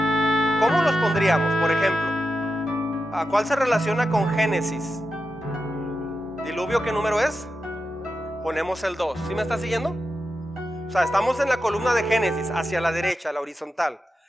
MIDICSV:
0, 0, Header, 1, 3, 480
1, 0, Start_track
1, 0, Key_signature, 2, "minor"
1, 0, Tempo, 903614
1, 610, Time_signature, 6, 3, 24, 8
1, 610, Tempo, 1025641
1, 2050, Tempo, 894188
1, 2530, Tempo, 832178
1, 4930, Tempo, 865801
1, 5890, Tempo, 804290
1, 7141, End_track
2, 0, Start_track
2, 0, Title_t, "Cor anglais"
2, 0, Program_c, 0, 69
2, 0, Note_on_c, 0, 69, 92
2, 368, Note_on_c, 0, 66, 75
2, 376, Note_off_c, 0, 69, 0
2, 603, Note_off_c, 0, 66, 0
2, 606, Note_on_c, 0, 64, 81
2, 1307, Note_off_c, 0, 64, 0
2, 7141, End_track
3, 0, Start_track
3, 0, Title_t, "Harp"
3, 0, Program_c, 1, 46
3, 0, Note_on_c, 1, 33, 60
3, 0, Note_on_c, 1, 45, 65
3, 0, Note_on_c, 1, 54, 50
3, 0, Note_on_c, 1, 57, 50
3, 0, Note_on_c, 1, 59, 50
3, 0, Note_on_c, 1, 61, 51
3, 0, Note_on_c, 1, 64, 53
3, 0, Note_on_c, 1, 66, 57
3, 116, Note_off_c, 1, 64, 0
3, 122, Note_on_c, 1, 64, 53
3, 239, Note_off_c, 1, 59, 0
3, 245, Note_on_c, 1, 59, 47
3, 358, Note_on_c, 1, 52, 44
3, 478, Note_off_c, 1, 57, 0
3, 484, Note_on_c, 1, 57, 43
3, 596, Note_off_c, 1, 33, 0
3, 602, Note_off_c, 1, 45, 0
3, 602, Note_on_c, 1, 33, 54
3, 608, Note_on_c, 1, 45, 58
3, 624, Note_off_c, 1, 52, 0
3, 627, Note_off_c, 1, 54, 0
3, 628, Note_off_c, 1, 66, 0
3, 715, Note_off_c, 1, 57, 0
3, 721, Note_on_c, 1, 57, 40
3, 836, Note_off_c, 1, 59, 0
3, 842, Note_on_c, 1, 59, 43
3, 950, Note_off_c, 1, 61, 0
3, 955, Note_on_c, 1, 61, 44
3, 1078, Note_off_c, 1, 64, 0
3, 1084, Note_on_c, 1, 64, 42
3, 1200, Note_off_c, 1, 61, 0
3, 1206, Note_on_c, 1, 61, 50
3, 1319, Note_off_c, 1, 64, 0
3, 1321, Note_on_c, 1, 74, 69
3, 1325, Note_on_c, 1, 62, 48
3, 1326, Note_on_c, 1, 64, 50
3, 1436, Note_off_c, 1, 61, 0
3, 1442, Note_on_c, 1, 61, 46
3, 1561, Note_off_c, 1, 64, 0
3, 1566, Note_on_c, 1, 64, 50
3, 1685, Note_off_c, 1, 59, 0
3, 1691, Note_on_c, 1, 59, 43
3, 1807, Note_on_c, 1, 76, 69
3, 1809, Note_off_c, 1, 64, 0
3, 1812, Note_on_c, 1, 52, 42
3, 1814, Note_on_c, 1, 64, 48
3, 1929, Note_off_c, 1, 57, 0
3, 1935, Note_on_c, 1, 57, 44
3, 1990, Note_on_c, 1, 35, 42
3, 2005, Note_on_c, 1, 50, 34
3, 2007, Note_off_c, 1, 59, 0
3, 2013, Note_on_c, 1, 59, 36
3, 2024, Note_off_c, 1, 61, 0
3, 2029, Note_on_c, 1, 61, 34
3, 2048, Note_on_c, 1, 81, 68
3, 2057, Note_on_c, 1, 69, 57
3, 2067, Note_off_c, 1, 33, 0
3, 2068, Note_off_c, 1, 76, 0
3, 2070, Note_off_c, 1, 45, 0
3, 2071, Note_off_c, 1, 52, 0
3, 2072, Note_off_c, 1, 64, 0
3, 2527, Note_on_c, 1, 79, 61
3, 2535, Note_on_c, 1, 67, 46
3, 2692, Note_off_c, 1, 35, 0
3, 2699, Note_on_c, 1, 35, 42
3, 2710, Note_off_c, 1, 50, 0
3, 2717, Note_on_c, 1, 50, 35
3, 2726, Note_off_c, 1, 59, 0
3, 2733, Note_on_c, 1, 59, 32
3, 2745, Note_off_c, 1, 61, 0
3, 2752, Note_on_c, 1, 61, 33
3, 2773, Note_on_c, 1, 78, 65
3, 2780, Note_on_c, 1, 66, 52
3, 2942, Note_off_c, 1, 79, 0
3, 3257, Note_on_c, 1, 76, 59
3, 3265, Note_on_c, 1, 64, 46
3, 3365, Note_off_c, 1, 74, 0
3, 3371, Note_off_c, 1, 62, 0
3, 3422, Note_on_c, 1, 38, 42
3, 3440, Note_on_c, 1, 54, 33
3, 3451, Note_off_c, 1, 59, 0
3, 3458, Note_on_c, 1, 59, 36
3, 3479, Note_off_c, 1, 35, 0
3, 3480, Note_off_c, 1, 64, 0
3, 3487, Note_on_c, 1, 64, 35
3, 3488, Note_off_c, 1, 50, 0
3, 3494, Note_on_c, 1, 74, 67
3, 3504, Note_on_c, 1, 62, 49
3, 3506, Note_off_c, 1, 61, 0
3, 3519, Note_off_c, 1, 67, 0
3, 3666, Note_off_c, 1, 76, 0
3, 3971, Note_off_c, 1, 78, 0
3, 3977, Note_off_c, 1, 66, 0
3, 3978, Note_on_c, 1, 78, 60
3, 3984, Note_on_c, 1, 66, 45
3, 4122, Note_off_c, 1, 57, 0
3, 4218, Note_on_c, 1, 76, 56
3, 4220, Note_off_c, 1, 64, 0
3, 4226, Note_on_c, 1, 64, 45
3, 4261, Note_off_c, 1, 81, 0
3, 4271, Note_off_c, 1, 69, 0
3, 4851, Note_on_c, 1, 40, 41
3, 4870, Note_on_c, 1, 55, 37
3, 4875, Note_off_c, 1, 59, 0
3, 4882, Note_on_c, 1, 59, 35
3, 4895, Note_off_c, 1, 62, 0
3, 4902, Note_on_c, 1, 62, 36
3, 4908, Note_off_c, 1, 66, 0
3, 4911, Note_off_c, 1, 38, 0
3, 4915, Note_on_c, 1, 66, 34
3, 5633, Note_off_c, 1, 78, 0
3, 5639, Note_off_c, 1, 66, 0
3, 5639, Note_on_c, 1, 78, 62
3, 5646, Note_on_c, 1, 66, 46
3, 5660, Note_off_c, 1, 54, 0
3, 5712, Note_off_c, 1, 74, 0
3, 5889, Note_on_c, 1, 83, 70
3, 5895, Note_on_c, 1, 71, 52
3, 6294, Note_off_c, 1, 40, 0
3, 6301, Note_on_c, 1, 40, 46
3, 6308, Note_off_c, 1, 55, 0
3, 6315, Note_on_c, 1, 55, 38
3, 6326, Note_off_c, 1, 59, 0
3, 6333, Note_on_c, 1, 59, 36
3, 6339, Note_off_c, 1, 62, 0
3, 6346, Note_on_c, 1, 62, 37
3, 6361, Note_off_c, 1, 66, 0
3, 6368, Note_on_c, 1, 66, 37
3, 6375, Note_on_c, 1, 81, 66
3, 6383, Note_on_c, 1, 69, 55
3, 6400, Note_off_c, 1, 76, 0
3, 6405, Note_off_c, 1, 64, 0
3, 6622, Note_on_c, 1, 79, 67
3, 6628, Note_on_c, 1, 67, 51
3, 6782, Note_off_c, 1, 81, 0
3, 7081, Note_off_c, 1, 79, 0
3, 7088, Note_on_c, 1, 79, 66
3, 7091, Note_off_c, 1, 67, 0
3, 7098, Note_on_c, 1, 67, 49
3, 7141, Note_off_c, 1, 40, 0
3, 7141, Note_off_c, 1, 55, 0
3, 7141, Note_off_c, 1, 59, 0
3, 7141, Note_off_c, 1, 62, 0
3, 7141, Note_off_c, 1, 66, 0
3, 7141, Note_off_c, 1, 67, 0
3, 7141, Note_off_c, 1, 69, 0
3, 7141, Note_off_c, 1, 71, 0
3, 7141, Note_off_c, 1, 78, 0
3, 7141, Note_off_c, 1, 79, 0
3, 7141, Note_off_c, 1, 83, 0
3, 7141, End_track
0, 0, End_of_file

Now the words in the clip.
¿Cómo los pondríamos? Por ejemplo, ¿a cuál se relaciona con Génesis? ¿Diluvio qué número es? Ponemos el 2. ¿Sí me está siguiendo? O sea, estamos en la columna de Génesis, hacia la derecha, la horizontal.